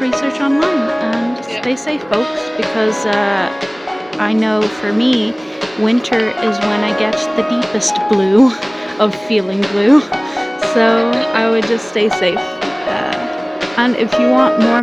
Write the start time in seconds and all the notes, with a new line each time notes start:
Already playing: G#2 D#3 B3 G#4 D#5
0.00 B3 B4, closed hi-hat
0.13 G#2 D#3 B3 D#4 D#5, kick, closed hi-hat
0.38 closed hi-hat
0.50 C#4 C#5
0.62 D#4 D#5, kick, snare, clap, closed hi-hat
0.88 C#4 C#5, closed hi-hat
1.01 floor tom
1.12 A#2 F3 C#4 A#4 F5, kick, snare
1.38 high tom
1.51 high tom
1.63 kick, mid tom
1.88 floor tom
2.01 floor tom
2.12 D#2 D#3 C#4 D#4 F#4 D#5 F5, kick, crash
2.37 B3 D#4 B4 D#5, closed hi-hat
2.55 D#5
2.63 C#4 C#5, kick, snare, clap, closed hi-hat
2.88 D#3 F#3 B3 C#4 B4, closed hi-hat, floor tom
3.13 C#4 D#4 C#5 D#5, kick, closed hi-hat
3.38 C#4 C#5, closed hi-hat, floor tom
3.50 snare
3.62 kick, snare, clap, closed hi-hat
3.64 clap
3.75 floor tom
3.87 F#4 F#5, closed hi-hat
4.00 floor tom
4.12 D#3 F#3 B3 D#4 C#5, kick, closed hi-hat
4.38 closed hi-hat
4.62 kick, snare, clap, closed hi-hat
4.64 clap
4.88 D#3 F#3 D#4, closed hi-hat, floor tom
5.13 kick, closed hi-hat
5.38 closed hi-hat, floor tom
5.51 snare
5.62 kick, snare, clap, closed hi-hat
5.64 clap
5.76 floor tom
5.88 closed hi-hat
6.00 floor tom
6.12 F#2 C#3 A#3 D#4 F#4 D#5 F#5, kick, closed hi-hat
6.37 C#4 F4 C#5 F5, closed hi-hat
6.62 A#3 D#4 A#4 D#5, kick, snare, clap, closed hi-hat
6.88 F#3 A#3 C#4 C#5, closed hi-hat, floor tom
7.13 C#4 D#4 C#5 D#5, kick, closed hi-hat
7.38 D#4 D#5, closed hi-hat, floor tom
7.51 snare
7.63 kick, snare, clap, closed hi-hat
7.76 floor tom
7.88 G#2 D#3 G#3 B3 D#4 G#4 D#5 G#5, closed hi-hat
8.01 floor tom
8.13 kick, closed hi-hat
8.38 closed hi-hat
8.63 G#3 B3 D#4, kick, snare, clap, closed hi-hat
8.88 closed hi-hat, floor tom
9.13 kick, closed hi-hat
9.38 closed hi-hat
9.51 snare
9.63 kick, snare, clap, closed hi-hat
9.76 floor tom
9.89 closed hi-hat
10.01 floor tom
10.12 D#2 D#3 F#3 C#4 D#4 F4 F#4 C#5 D#5 F#5, kick, closed hi-hat
10.37 B3 F#4 B4 F#5, closed hi-hat
10.62 C#4 D#4 C#5 D#5, kick, snare, clap, closed hi-hat
10.86 D#3 F#3 C#4 C#5, closed hi-hat, floor tom
11.11 D#4 D#5, kick, closed hi-hat
11.39 closed hi-hat, floor tom
11.51 snare
11.63 kick, snare, clap, closed hi-hat
11.76 floor tom
11.88 closed hi-hat
12.01 floor tom
12.11 B3 F#4 F#5, kick, closed hi-hat
12.36 D#3 F#3 D#4 F#4 F#5, closed hi-hat
12.62 F4 F5, kick, snare, clap, closed hi-hat
12.87 D#4 D#5, closed hi-hat, floor tom
13.12 F4 F5, kick, closed hi-hat
13.38 D#3 F#3 D#4, closed hi-hat, floor tom
13.62 kick, snare, clap, closed hi-hat
13.75 floor tom
13.87 closed hi-hat
13.99 floor tom
14.12 F#2 C#3 A#3 C#4 D#4 F#4 C#5 D#5, kick, closed hi-hat
14.37 A#3 D#4 A#4 D#5, closed hi-hat
14.61 A#3 C#4 A#4 C#5, kick, snare, clap, closed hi-hat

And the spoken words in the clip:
research online and Yeah. stay safe, folks, because uh, I know for me, winter is when I get the deepest blue of feeling blue. So I would just stay safe. Uh, and if you want more